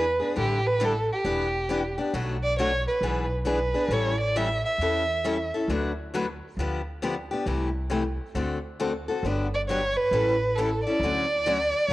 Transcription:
Already playing: upright bass E2, violin B4
0.19 steel-string acoustic guitar B3 D4 G#4
0.36 upright bass A1, steel-string acoustic guitar D3 G3 D4 E4 A4, violin G4
0.66 violin B4
0.80 steel-string acoustic guitar D3 G3 D4 E4 A4
0.84 violin A4
1.12 violin G4
1.24 upright bass E1, steel-string acoustic guitar E3 B3 D4 G4
1.69 steel-string acoustic guitar E3 B3 D4 G4
1.98 steel-string acoustic guitar B3 D4 G4
2.13 upright bass B1, steel-string acoustic guitar B2 F#3 A3 D4 F#4
2.43 violin D5
2.59 steel-string acoustic guitar B2 F#3 A3 D4 F#4, violin C#5
2.87 violin B4
3.01 upright bass B1, steel-string acoustic guitar B2 E3 B3 D4 G#4
3.45 steel-string acoustic guitar B2 E3 B3 D4 G#4, violin B4
3.74 steel-string acoustic guitar B3 D4 G#4
3.89 upright bass A1, steel-string acoustic guitar E3 G3 C#4 A4
3.93 steel-string acoustic guitar E4, violin C#5
4.20 violin D5
4.36 steel-string acoustic guitar E3 G3 C#4 E4 A4, violin E5
4.65 violin E5
4.78 upright bass E2, steel-string acoustic guitar E3 G3 C#4 E4
4.83 steel-string acoustic guitar A4
5.25 steel-string acoustic guitar E3 G3 C#4 E4 A4
5.54 steel-string acoustic guitar C#4 E4 A4
5.68 upright bass D2, steel-string acoustic guitar D3 F#3 A3 D4 F#4 B4
6.14 steel-string acoustic guitar D3 F#3 A3 D4 F#4 B4
6.57 upright bass D2, steel-string acoustic guitar D3 F3 B3 D4 G4
7.02 steel-string acoustic guitar D3 F3 B3 D4 G4
7.31 steel-string acoustic guitar B3 D4 G4
7.46 upright bass C2, steel-string acoustic guitar C3 E3 A3 E4 G4
7.90 steel-string acoustic guitar C3 E3 A3 E4 G4
8.35 upright bass D2, steel-string acoustic guitar D3 A3 C4 F#4 A4
8.80 steel-string acoustic guitar D3 A3 C4 F#4 A4
9.08 steel-string acoustic guitar C4 F#4 A4
9.23 upright bass G1, steel-string acoustic guitar D3 F#3 B3 D4 G4
9.54 violin D5
9.69 steel-string acoustic guitar D3 F#3 B3 D4 G4, violin C#5
9.96 violin B4
10.11 upright bass A1, steel-string acoustic guitar E3 G3 C#4 E4 A4
10.55 steel-string acoustic guitar E3 G3 C#4 E4 A4, violin A4
10.84 steel-string acoustic guitar E4 A4, violin D5
10.89 steel-string acoustic guitar C#4
11.00 upright bass D2, steel-string acoustic guitar D3
11.04 steel-string acoustic guitar F#3 A3 C#4 F#4
11.46 steel-string acoustic guitar D3 F#3 A3 C#4 F#4
11.89 upright bass A1

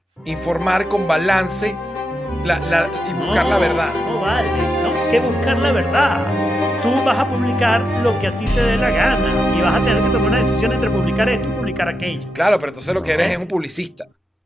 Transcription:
0.16 harp C3 G3 G4
0.22 cello section D#4, harp C5
0.27 double bass section C2, clarinet G4, oboe C5, violin section D#5, flute section G5
0.60 french horn section G3 C4, cello section D4, viola section G4 C5, violin section D5 G5
0.95 french horn section G3 C4, cello section C4, viola section G4 C5, violin section C5 G5
1.28 double bass section C2, cello section G3, violin section G4
1.61 french horn section G3 C4, viola section G4 C5, violin section G5
1.78 cello section A#3, violin section A#4
1.95 french horn section G3 C4, cello section C4, viola section G4 C5, violin section C5 G5
2.10 harp D3
2.15 harp G3
2.19 harp G4
2.24 double bass section D2, cello section B3, clarinet G4, harp B4, violin section B4
2.28 oboe B4, flute section G5
2.61 french horn section G3 B3, cello section D4, viola section G4 B4, violin section D5 G5
2.87 cello section G4
2.94 french horn section G3 B3, cello section F4, viola section G4 B4, violin section F5 G5
3.27 double bass section D2
3.59 french horn section G3 B3, viola section G4 B4, violin section G5
3.93 french horn section G3 B3, viola section G4 B4, violin section G5
4.07 harp D#3
4.12 harp G3
4.16 harp G4
4.21 harp C5
4.25 double bass section D#2, cello section G4, clarinet G4, oboe C5, flute section G5, violin section G5
4.59 french horn section G3 C4, cello section F4, viola section G4 C5, violin section F5 G5
4.93 french horn section G3 C4, cello section D#4, viola section G4 C5, violin section D#5 G5
5.09 harp F2
5.14 harp G#3
5.18 harp F4
5.22 harp C#5
5.27 double bass section F2, cello section A#3, clarinet G#4, violin section A#4, oboe C#5, flute section F5
5.60 french horn section G#3 C#4, viola section G#4 C#5, violin section F5
5.78 cello section C4, violin section C5
5.95 french horn section G#3 C#4, cello section C#4, viola section G#4 C#5, violin section C#5 F5
6.09 harp G2
6.14 harp G3
6.18 harp D#4
6.23 cello section D#4, harp C5
6.27 double bass section G2, clarinet G4, oboe C5, violin section D#5, flute section G5
6.61 french horn section G3 C4, viola section G4 C5, violin section D#5
6.78 cello section D4, violin section D5
6.96 french horn section G3 C4, cello section C4, viola section G4 C5, violin section C5 D#5
7.13 harp G2
7.17 harp G3
7.22 harp F4
7.26 harp D5
7.31 double bass section G2, timpani G2, cello section B3, clarinet F4, violin section B4, oboe D5
7.46 timpani G2
7.62 timpani G2
7.66 french horn section F3 D4, viola section G4 D5, violin section F5
7.70 timpani G2
7.79 timpani G2
7.86 timpani G2, cello section D#4, violin section D#5
7.97 timpani G2
8.06 timpani G2, french horn section F3 D4, cello section D4, viola section G4 D5, violin section D5 F5
8.14 timpani G2
8.23 timpani G2
8.31 timpani G2
8.45 double bass section C2, timpani C3, harp C3, cello section C4, french horn section D#4 G4, clarinet G4, viola section G4 C5, violin section C5 D#5, oboe D#5, flute section G5, concert bass drum, crash
8.52 timpani C3, harp G3
8.59 timpani C3, harp C4
8.66 timpani C3, harp G4
8.73 timpani C3, harp D#5
8.80 timpani C3, harp G5
8.87 timpani C3
8.93 timpani C3
9.00 timpani C3
9.07 timpani C3
9.14 timpani C3
9.21 timpani C3
9.28 timpani C3
9.36 timpani C3
9.42 timpani C3
9.49 timpani C3
9.56 timpani C3
9.63 timpani C3
9.70 timpani C3
9.76 timpani C3
9.83 timpani C3
9.90 timpani C3
9.96 timpani C3
10.03 timpani C3
10.10 timpani C3
10.17 timpani C3
10.24 timpani C3
10.31 timpani C3
10.38 timpani C3
10.44 timpani C3
10.58 timpani C3
10.65 timpani C3
10.72 timpani C3
10.79 timpani C3
10.86 timpani C3
10.92 timpani C3
10.99 timpani C3
11.06 timpani C3
11.13 timpani C3
11.20 timpani C3
11.27 timpani C3
11.34 timpani C3
11.41 timpani C3
11.47 timpani C3
11.54 timpani C3
11.60 timpani C3
11.67 timpani C3
11.75 timpani C3
11.81 timpani C3
11.87 timpani C3
11.94 timpani C3
12.01 timpani C3
12.07 timpani C3
12.14 timpani C3
12.21 timpani C3

